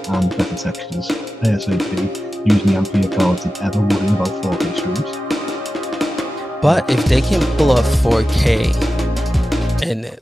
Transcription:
<<
  \new Staff \with { instrumentName = "Analog synth pad" } { \time 4/4 \key bes \dorian \tempo 4 = 171 <des' aes' bes' c'' f''>2.~ <des' aes' bes' c'' f''>8 <des' f' g' ees''>8~ | <des' f' g' ees''>1~ | <des' f' g' ees''>1~ | <des' f' g' ees''>1~ |
<des' f' g' ees''>1 | <des' aes' c'' ees''>1~ | <des' aes' c'' ees''>1 | }
  \new Staff \with { instrumentName = "Detuned saw bass" } { \clef bass \time 4/4 \key bes \dorian r1 | r1 | r1 | r1 |
r1 | bes,,2 des,2 | bes,,8. bes,,2.~ bes,,16 | }
  \new DrumStaff \with { instrumentName = "Drums" } \drummode { \time 4/4 hh16 sn16 hh16 sn16 <hh sn>8 hh8 hh8 hh8 <hh sn>8 hh8 | hh8 hh16 sn16 <hh sn>8 <hh sn>8 hh8 hh8 <hh sn>8 <hh sn>8 | hh16 sn16 hh16 sn16 <hh sn>8 hh8 hh8 hh8 <hh sn>8 hh8 | hh8 hh16 sn16 <hh sn>8 <hh sn>8 hh8 hh8 <hh sn>8 <hh sn>8 |
hh16 sn16 hh16 sn16 <hh sn>8 <hh sn>8 r4 r8 sn16 sn16 | <cymc hh bd tamb>16 sn16 <hh tamb>16 <hh sn tamb>16 <hh sn tamb>8 <hh sn>16 <hh sn>16 <hh sn tamb>16 <hh sn tamb>16 <hh bd>16 hh16 <hh sn tamb>8 <hh sn>16 <hh tamb>16 | <hh bd tamb>16 sn16 <hh bd sn tamb>16 <hh tamb>16 <hh sn tamb>16 hh16 <hh sn tamb>8 <hh sn tamb>16 <hh tamb>16 <hh bd sn>16 hh16 <hh sn tamb>16 <hh sn>16 hh16 <hh tamb>16 | }
>>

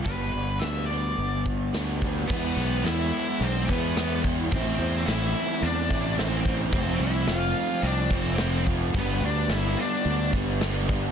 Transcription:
<<
  \new Staff \with { instrumentName = "Lead electric guitar" } { \time 4/4 \key e \phrygian \tempo 4 = 108 b'4 e''8 d''4 r4. | b4 e'4 c'8 b4 r8 | c'4 e'4 d'4 c'8. r16 | c'8 e'8 f'4 d'8 c'4 r8 |
b8 d'8 e'8 d'4 r4. | }
  \new Staff \with { instrumentName = "Overdriven electric guitar" } { \time 4/4 \key e \phrygian <g, d g b d'>4 <d g b d'>8 <g b d'>4. <d g b d'>8 <g b d'>8 | <e gis b e'>4 <e gis b e'>4. <gis b e'>8 <e gis b e'>8 <gis b e'>8 | <a, e a c' e'>4 <e a c' e'>4. <a c' e'>8 <e a c' e'>8 <a c' e'>8 | <f a c' f'>4 <f a c' f'>4. <a c' f'>8 <f a c' f'>8 <a c' f'>8 |
<g, d g b d'>4 <d g b d'>4. <g b d'>8 <d g b d'>8 <g b d'>8 | }
  \new Staff \with { instrumentName = "Fingered electric bass" } { \clef bass \time 4/4 \key e \phrygian g,,8 g,,8 d,4 g,,4 d,4 | e,8 b,,8 e,8 r8 b,,8 e,4. | a,,8 e,8 a,,8 r8 e,8 a,,4. | f,,8 c,8 f,,8 r8 c,8 f,,4. |
g,,8 d,8 g,,8 r8 d,8 g,,4. | }
  \new DrumStaff \with { instrumentName = "Drums" } \drummode { \time 4/4 <hho bd>4 <hho sn>4 hho8 bd8 <hho sn>8 bd8 | <cymc bd>8 hho8 <hho sn>8 hho8 hho8 <hho bd>8 <hho sn>8 <hho bd>8 | <hho bd>8 hho8 <hho sn>8 hho8 hho8 <hho bd sn>8 <hho sn>8 <hho bd>8 | <hho bd>8 hho8 <hho sn>8 hho8 hho8 <hho bd>8 <hho sn>8 <hho bd>8 |
<hho bd>8 hho8 <hho sn>8 hho8 hho8 <hho bd>8 <hho sn>8 <hho bd>8 | }
>>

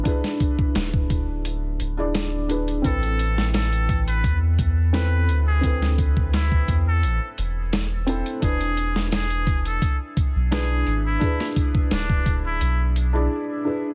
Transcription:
<<
  \new Staff \with { instrumentName = "Muted trumpet" } { \time 4/4 \key a \minor \tempo 4 = 86 r1 | a'4 a'8. b'8 r8. b'8. gis'16~ | gis'8 r8 e'8. a'8. r4. | gis'4 gis'8. a'8 r8. gis'8. e'16~ |
e'8 r8 d'8. e'8. r4. | }
  \new Staff \with { instrumentName = "Felt piano" } { \time 4/4 \key a \minor <d' e' gis' b'>2~ <d' e' gis' b'>8. <d' e' gis' d''>8. <d' e' gis' b'>8 | <c' e' a' b'>2. <c' e' a' b'>4 | <c' e' a' b'>2.~ <c' e' a' b'>8 <c' e' a' c''>8 | <d' e' b'>2. <d' e' gis' b'>4 |
<d' e' gis' b'>2~ <d' e' gis' b'>8. <d' e' gis' d''>8. <d' e' gis' b'>8 | }
  \new Staff \with { instrumentName = "Sub bass" } { \clef bass \time 4/4 \key a \minor r4 d,,4. d,,4. | a,,2 e,4. d,8~ | d,4. e,8 a,,16 r16 e,,4~ e,,16 r16 | e,,2 r8. b,,8. gis,,8 |
r4 d,,4 b,,4 r4 | }
  \new DrumStaff \with { instrumentName = "Drums" } \drummode { \time 4/4 <hh bd>16 sn16 <hh bd>16 bd16 <hh sn>16 bd16 <hh bd>8 hh8 hh8 <hh sn>8 hh16 hh16 | <hh bd>16 hh16 hh16 sn16 <hh sn>16 hh16 <hh bd>16 hh16 <hh bd>8 <hh bd>8 <hh sn>8 hh8 | <hh bd>16 sn16 <hh bd>16 bd16 <hh sn>16 bd16 <hh bd>8 hh8 hh8 <hh sn>8 hh16 hh16 | <hh bd>16 hh16 hh16 sn16 <hh sn>16 hh16 <hh bd>16 hh16 <hh bd>8 <hh bd>8 <hh sn>8 hh8 |
<hh bd>16 sn16 <hh bd>16 bd16 <hh sn>16 bd16 <hh bd>8 hh8 hh8 r4 | }
>>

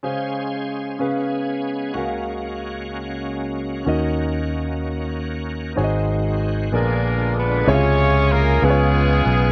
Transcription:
<<
  \new Staff \with { instrumentName = "Grand piano" } { \time 6/8 \key des \major \tempo 4. = 63 <des' aes' c'' f''>4. <des' aes' ces'' f''>4. | <des' ges' bes' f''>2. | <des' ges' bes' ees''>2. | <c' ges' aes' des'' ees''>4. <bes ces' aes' d''>4. |
<c fes' f' aes' des''>4. <ces' f' aes' ces'' des''>4. | }
  \new Staff \with { instrumentName = "Grand piano" } { \clef bass \time 6/8 \key des \major des4. des4. | des4. r4. | ees4. r4. | aes,4. bes,4. |
des4. des4. | }
  \new Staff \with { instrumentName = "Horn section" } { \time 6/8 \key des \major << { r2. | r2. | r2. | r4. <bes bes'>4 <ces' ces''>8 |
<des' des''>4 <bes bes'>8 <aes aes'>4. | } \\ { r2. | r2. | r2. | r4. <d' f'>4. |
<f' aes'>4. <ces' f'>4. | } >> }
  \new Staff \with { instrumentName = "Tonewheel organ" } { \time 6/8 \key des \major << { aes'2. | ges'2.~ | ges'2. | ges'4. aes'4. |
aes'4. aes'4. | } \\ { des'2. | des'2.~ | des'2. | c'4. d'4. |
des''2. | } >> }
  \new Staff \with { instrumentName = "Tonewheel organ" } { \clef bass \time 6/8 \key des \major << { c''4. ces'4. | <des, bes>2. | bes2. | aes4. aes4. |
r4. ces'4. | } \\ { aes2.~ | aes2. | ees2.~ | ees4. d4. |
aes2. | } >> }
  \new Staff \with { instrumentName = "Fingered electric bass" } { \clef bass \time 6/8 \key des \major r2. | r2. | ees,2. | aes,,4. bes,,4. |
des,4. des,4 ces,8 | }
>>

